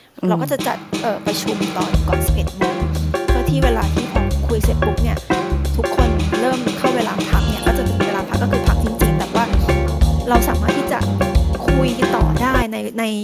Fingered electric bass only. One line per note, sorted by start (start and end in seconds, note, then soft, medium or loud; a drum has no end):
1.94 2.22 D#2 loud
2.28 2.44 D#2 medium
2.62 muted fingered electric bass stroke soft
2.81 3.09 D#2 medium
3.29 muted fingered electric bass stroke soft
3.48 3.60 D#3 medium
3.82 3.94 D#2 medium
4.16 4.28 G2 medium
4.31 4.47 C#2 medium
4.50 4.62 D2 medium
4.64 4.92 D#2 loud
4.98 5.14 D#2 medium
5.32 muted fingered electric bass stroke soft
5.51 5.79 C#2 medium
5.99 6.27 D#2 medium
7.33 7.49 D#2 loud
7.85 7.98 F#2 medium
8.19 muted fingered electric bass stroke soft
8.33 8.49 G2 medium
8.67 8.83 D#2 medium
9.00 9.16 D#3 medium
9.53 9.65 D#2 medium
9.68 9.86 C#2 medium
9.86 9.99 D2 medium
10.01 10.17 D#2 loud
10.53 10.66 D#2 medium
10.87 muted fingered electric bass stroke soft
11.00 11.17 G2 medium
11.35 11.51 D#2 medium
11.68 11.84 D#3 loud
12.21 12.33 D#3 medium
12.53 12.62 G1 medium